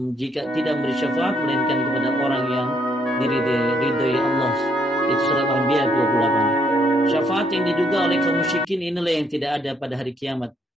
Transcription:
0.40 bassoon B2, french horn B3, clarinet D#4, oboe F#4, flute B5
0.88 clarinet C#4
1.33 clarinet D#4, french horn D#4, flute A#5
1.83 french horn C#4, flute B5
2.34 french horn B3, clarinet F#4, oboe D#5, flute B5
3.05 oboe C#5
3.20 oboe C#5
3.25 bassoon D#3, french horn D#4, oboe B4
3.93 oboe A#4
4.10 bassoon C#3, french horn E4, clarinet E4, oboe G#4, flute A#5
4.56 french horn F#4
4.98 french horn E4, clarinet E4, flute C#6
5.41 flute G#5
5.84 french horn D#4, oboe F#4, flute A#5
6.25 french horn C#4
6.66 bassoon A#2, french horn C#4, clarinet C#4
7.10 french horn E4, clarinet F#4
7.51 bassoon B2, french horn D#4, oboe F#4, flute B5
7.96 french horn C#4, flute C#6
8.39 french horn D#4, clarinet D#4

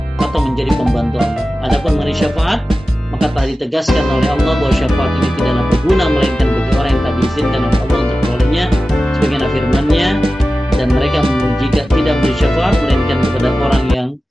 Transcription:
Already playing: fingered electric bass C2, tonewheel organ E3 A#3 C4 G4
0.19 grand piano C6, snare, closed hi-hat
0.35 fingered electric bass A#1, grand piano A#5, kick, closed hi-hat
0.69 grand piano E3 A#3 D4 A5, kick, snare, closed hi-hat
0.86 fingered electric bass D2, grand piano G5, kick, closed hi-hat
1.19 grand piano F5, snare, closed hi-hat
1.36 fingered electric bass G1, grand piano E5, closed hi-hat
1.70 grand piano G5, kick, snare, closed hi-hat
1.86 fingered electric bass F1, tonewheel organ D#3 A3 C4 E4, grand piano G3 A3 D#4 D#5, kick, closed hi-hat
1.94 tonewheel organ F4
2.19 grand piano D5, snare, closed hi-hat
2.38 fingered electric bass G1, kick, closed hi-hat
2.70 kick, snare, closed hi-hat
2.87 fingered electric bass A1, kick, closed hi-hat
3.21 fingered electric bass A#1, snare, closed hi-hat
3.38 kick, crash
3.87 fingered electric bass C2, grand piano C3 G3 B3 C4 E4 B4, tonewheel organ E3 G3 C4 G4, horn section E4 G4 C5, kick, crash
4.22 snare, ride
4.38 fingered electric bass B1, grand piano G3 B3 C4 E4 B4, horn section G4 B4 E5, kick, ride
4.71 fingered electric bass C2, grand piano G3 B3 C4 E4 D5, kick, snare, ride
4.88 fingered electric bass E2, tonewheel organ E3 G#3 B3 D4 G#4, grand piano E3 G#3 B3 D4 E4 B4, horn section G#4 B4 D5, kick, ride
5.22 snare, ride
5.38 fingered electric bass B1, grand piano G#3 B3 D4 E4 B4, horn section G#4 B4 D5, ride
5.71 kick, snare, ride
5.89 fingered electric bass C2, grand piano C3 A3 C4 E4 G4 C5, tonewheel organ G3 A3 B3 E4 A4, horn section E4 G4 C5, kick, ride
5.96 tonewheel organ C4
6.22 snare, ride
6.39 fingered electric bass A1, grand piano A3 C4 E4 G4 A4, horn section E5, kick, ride
6.71 grand piano A3 C4 E4 G4 C5, horn section A4 D5, kick, snare, ride
6.76 horn section G4
6.89 fingered electric bass E1, grand piano A3 C4 E4 G4 C5, kick, ride
7.22 snare, ride
7.39 fingered electric bass A1, grand piano A3 C4 E4 G4 C5, horn section G4 A4 D5, ride
7.72 kick, snare, ride
7.88 fingered electric bass B1, grand piano B2 A3 B3 D4 F4 B4, tonewheel organ F3 A3 B3 D4 G#4, horn section F4 A4 D5, kick, ride
7.95 tonewheel organ A4
8.23 horn section C5, snare, ride
8.39 fingered electric bass A1, grand piano A3 B3 D4 F4 B4, horn section D4 F4 B4, kick, ride
8.72 grand piano A3 B3 D4 F4 G4, kick, snare, ride
8.81 horn section B4
8.89 fingered electric bass D2, grand piano D3 A3 C4 D4 F#4 C5, tonewheel organ F#3 A3 C4 D4 A4, horn section F#4 A4 C5, kick, ride
9.22 snare, ride
9.32 horn section D5
9.39 fingered electric bass F#1, grand piano A3 C4 D4 F#4 C5, horn section F#4 A4 C5, ride
9.73 kick, snare, ride
9.89 fingered electric bass G1, grand piano G2 D4 G4 B4, tonewheel organ B3 D4 G4, horn section D4 G4 B4, kick, ride
10.23 snare, ride
10.39 fingered electric bass B1, grand piano D4 G4 D5, horn section D5, kick, ride
10.72 grand piano D4 G4 B4, kick, snare, ride
10.89 fingered electric bass D2, grand piano D4 G4 B4, horn section G4 B4 D5, kick, ride
11.23 snare, ride
11.40 fingered electric bass A1, grand piano D4 G4 B4, ride
11.72 kick, snare, ride
11.90 fingered electric bass B1, grand piano B2 A3 B3 D4 F4 B4, tonewheel organ F3 A3 B3 D4 G4, horn section F4 A4 D5, kick, ride
11.97 tonewheel organ A4
12.23 snare, ride
12.40 fingered electric bass A1, grand piano A3 B3 D4 F4 B4, horn section A4 E5, kick, ride
12.72 fingered electric bass G1, grand piano A3 B3 D4 F4 B4, kick, snare, ride
12.89 fingered electric bass F1, grand piano A3 B3 D4 F4 B4, horn section F4 A4 D5, kick, ride
13.23 snare, ride
13.39 fingered electric bass B1, grand piano A3 B3 D4 F4 A4, horn section F4 A4 D5, ride
13.72 kick, snare, ride
13.89 fingered electric bass C2, grand piano C3 G3 B3 C4 E4 B4, tonewheel organ E3 G3 C4 G4, horn section E4 C5, kick, ride

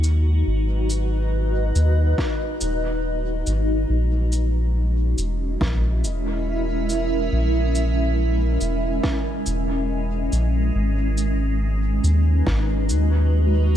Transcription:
Already playing: sub bass D#2, ambient pad G#3 D#4 F#4 B4
0.04 cabasa
0.14 ambient pad D#5
0.47 sub bass G#1
0.90 cabasa
1.75 sub bass D#2, cabasa
2.18 kick, snare
2.61 sub bass D#1, cabasa
3.47 sub bass G#1, cabasa
3.89 sub bass A#1, ambient pad G#3
4.32 cabasa
4.39 ambient pad C#4
4.84 ambient pad E4
4.95 ambient pad A#4
5.12 ambient pad E5
5.18 sub bass E1, cabasa
5.61 sub bass A#1, kick, snare
6.03 sub bass E1, cabasa
6.89 cabasa
7.32 sub bass A#1
7.75 cabasa
8.61 sub bass E1, cabasa
9.04 kick, snare
9.46 sub bass E1, cabasa
10.32 sub bass A#1, cabasa
10.75 sub bass G#1
10.93 ambient pad D#4
11.18 cabasa
11.50 ambient pad B4
12.04 sub bass D#2, cabasa
12.11 ambient pad F#4
12.47 sub bass G#1, kick, snare
12.89 sub bass D#2, cabasa
13.08 ambient pad D#5

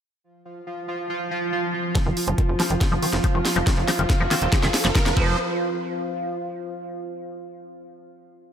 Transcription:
0.24 synth texture F3 F4, ambient pad F4
0.67 ambient pad C5
0.73 ambient pad F5
1.95 synth texture F3 F4, acid bass F3, kick, snare, closed hi-hat, riser
2.06 analog synth bass F1, acid bass D#3
2.17 open hi-hat
2.27 analog synth bass F1, acid bass F3, closed hi-hat
2.38 acid bass D#3, kick, closed hi-hat
2.49 analog synth bass F1
2.60 acid bass F3, snare, open hi-hat
2.70 analog synth bass F1, acid bass D#3, closed hi-hat
2.81 kick, snare, closed hi-hat
2.92 analog synth bass F1, acid bass F3
3.02 acid bass D#3, open hi-hat
3.13 analog synth bass F1, snare, closed hi-hat
3.24 acid bass F3, kick, closed hi-hat
3.35 analog synth bass F1, acid bass D#3
3.45 snare, open hi-hat
3.56 analog synth bass F1, acid bass F3, closed hi-hat
3.67 acid bass D#3, kick, snare, closed hi-hat
3.77 analog synth bass F1
3.88 acid bass F3, snare, open hi-hat
3.99 analog synth bass F1, acid bass D#3, closed hi-hat
4.10 kick, snare, closed hi-hat
4.20 analog synth bass F1, acid bass F3
4.31 acid bass D#3, wobble bass C4, snare, open hi-hat
4.42 analog synth bass D#1, wobble bass C4, closed hi-hat
4.52 acid bass F3, kick, snare, closed hi-hat
4.63 analog synth bass F1, acid bass D#3, snare
4.74 snare, open hi-hat
4.85 analog synth bass F1, acid bass F3, snare, closed hi-hat
4.95 acid bass D#3, kick, snare, closed hi-hat
5.06 analog synth bass F1, snare
5.17 analog synth bass F1, acid bass F3, wobble bass C4, ambient pad F4, kick
5.23 ambient pad C5
5.51 ambient pad F5

